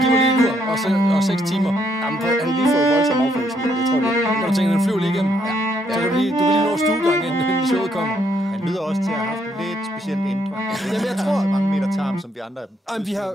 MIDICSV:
0, 0, Header, 1, 2, 480
1, 0, Start_track
1, 0, Tempo, 910470
1, 1883, Time_signature, 4, 2, 24, 8
1, 2360, Tempo, 921659
1, 4760, Tempo, 978793
1, 5240, Tempo, 1036269
1, 6248, End_track
2, 0, Start_track
2, 0, Title_t, "Cello"
2, 0, Program_c, 0, 42
2, 0, Note_on_c, 0, 60, 107
2, 195, Note_off_c, 0, 60, 0
2, 201, Note_on_c, 0, 58, 89
2, 323, Note_off_c, 0, 58, 0
2, 327, Note_on_c, 0, 57, 87
2, 442, Note_on_c, 0, 55, 96
2, 446, Note_off_c, 0, 57, 0
2, 682, Note_on_c, 0, 53, 83
2, 684, Note_off_c, 0, 55, 0
2, 803, Note_off_c, 0, 53, 0
2, 806, Note_on_c, 0, 55, 82
2, 925, Note_off_c, 0, 55, 0
2, 928, Note_on_c, 0, 57, 84
2, 1164, Note_off_c, 0, 57, 0
2, 1164, Note_on_c, 0, 58, 90
2, 1280, Note_off_c, 0, 58, 0
2, 1288, Note_on_c, 0, 60, 90
2, 1398, Note_on_c, 0, 62, 104
2, 1402, Note_off_c, 0, 60, 0
2, 1640, Note_off_c, 0, 62, 0
2, 1640, Note_on_c, 0, 60, 89
2, 1761, Note_off_c, 0, 60, 0
2, 1766, Note_on_c, 0, 58, 84
2, 1877, Note_on_c, 0, 60, 90
2, 1884, Note_off_c, 0, 58, 0
2, 1914, Note_off_c, 0, 60, 0
2, 1918, Note_on_c, 0, 58, 84
2, 1949, Note_on_c, 0, 60, 99
2, 1953, Note_off_c, 0, 58, 0
2, 2119, Note_off_c, 0, 60, 0
2, 2121, Note_on_c, 0, 58, 91
2, 2237, Note_off_c, 0, 58, 0
2, 2245, Note_on_c, 0, 57, 84
2, 2362, Note_off_c, 0, 57, 0
2, 2362, Note_on_c, 0, 55, 88
2, 2601, Note_off_c, 0, 55, 0
2, 2603, Note_on_c, 0, 53, 80
2, 2721, Note_off_c, 0, 53, 0
2, 2727, Note_on_c, 0, 55, 85
2, 2846, Note_off_c, 0, 55, 0
2, 2848, Note_on_c, 0, 57, 89
2, 3082, Note_off_c, 0, 57, 0
2, 3090, Note_on_c, 0, 58, 87
2, 3205, Note_off_c, 0, 58, 0
2, 3208, Note_on_c, 0, 60, 77
2, 3250, Note_off_c, 0, 60, 0
2, 3324, Note_on_c, 0, 62, 87
2, 3556, Note_off_c, 0, 62, 0
2, 3560, Note_on_c, 0, 63, 86
2, 3677, Note_off_c, 0, 63, 0
2, 3690, Note_on_c, 0, 65, 83
2, 3799, Note_on_c, 0, 60, 96
2, 3803, Note_off_c, 0, 65, 0
2, 4035, Note_off_c, 0, 60, 0
2, 4042, Note_on_c, 0, 58, 82
2, 4158, Note_on_c, 0, 57, 82
2, 4161, Note_off_c, 0, 58, 0
2, 4274, Note_on_c, 0, 55, 82
2, 4275, Note_off_c, 0, 57, 0
2, 4514, Note_off_c, 0, 55, 0
2, 4515, Note_on_c, 0, 53, 75
2, 4557, Note_off_c, 0, 53, 0
2, 4636, Note_on_c, 0, 55, 72
2, 4751, Note_on_c, 0, 57, 83
2, 4755, Note_off_c, 0, 55, 0
2, 4871, Note_off_c, 0, 57, 0
2, 4871, Note_on_c, 0, 58, 78
2, 4990, Note_on_c, 0, 57, 70
2, 4992, Note_off_c, 0, 58, 0
2, 5229, Note_on_c, 0, 55, 70
2, 5231, Note_off_c, 0, 57, 0
2, 5464, Note_off_c, 0, 55, 0
2, 5464, Note_on_c, 0, 57, 71
2, 5585, Note_off_c, 0, 57, 0
2, 5592, Note_on_c, 0, 55, 68
2, 5702, Note_off_c, 0, 55, 0
2, 5708, Note_on_c, 0, 55, 87
2, 6185, Note_off_c, 0, 55, 0
2, 6200, Note_on_c, 0, 53, 67
2, 6248, Note_off_c, 0, 53, 0
2, 6248, End_track
0, 0, End_of_file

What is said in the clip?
Giv mig lige et ur, og, så, og seks timer. Jamen, på, han har lige fået voldsom afføringsmiddel. Jeg tror, det, det Når du tænker, den flyver lige igennem. Ja. Så kan du lige, du kan lige nå stuegang, inden, inden showet kommer. Han lyder også til at have haft lidt specielt indre. Jamen, jeg tror- Så mange meter tarm, som vi andre er Ej, men vi, har,